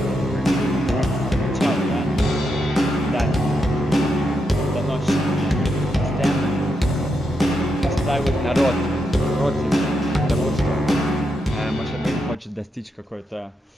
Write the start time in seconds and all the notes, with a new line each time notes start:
Already playing: C2
0.45 snare, open hi-hat
0.89 C3, kick
1.03 C2, kick, open hi-hat
1.32 C2, kick
1.60 A2, snare, open hi-hat
1.76 G2
1.90 E2
2.05 D2
2.18 D2, kick, crash
2.48 D2
2.76 snare, open hi-hat
3.20 D2, kick
3.34 D2, kick, open hi-hat
3.63 D2, kick
3.92 snare, open hi-hat
4.50 G1, kick, open hi-hat
5.08 snare, open hi-hat
5.37 snare
5.51 G2, kick
5.66 G1, kick, open hi-hat
5.94 G1, kick
6.23 snare, open hi-hat
6.82 E1, kick, open hi-hat
7.10 E1
7.40 snare, open hi-hat
7.83 E1, kick
7.97 E1, kick, open hi-hat
8.27 E1, kick
8.55 snare, open hi-hat
9.13 D2, kick, open hi-hat
9.71 snare, open hi-hat
10.01 snare
10.15 D3, kick
10.29 D2, kick, open hi-hat
10.59 D2, kick
10.88 snare, open hi-hat
11.46 D2, kick, crash
12.05 snare, open hi-hat